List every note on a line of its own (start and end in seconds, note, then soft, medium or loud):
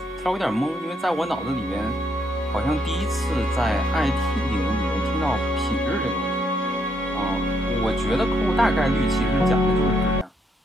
0.00 0.77 F#1 medium
0.00 10.21 F#3 medium
0.00 0.82 A3 medium
0.00 10.21 C#4 medium
0.00 3.07 F#4 medium
0.00 10.21 C#5 medium
0.00 10.21 C#6 medium
0.82 6.40 C#2 medium
1.13 7.96 G#4 medium
1.19 7.89 B3 medium
6.44 10.21 F#1 medium
6.93 10.21 A3 medium
7.12 10.21 F#4 medium
9.40 10.21 F#3 medium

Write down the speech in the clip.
稍微有点懵，因为在我脑子里边，好像第一次在 IT 领域里边听到品质这个问题，啊，我觉得客户大概率其实讲的就是质量，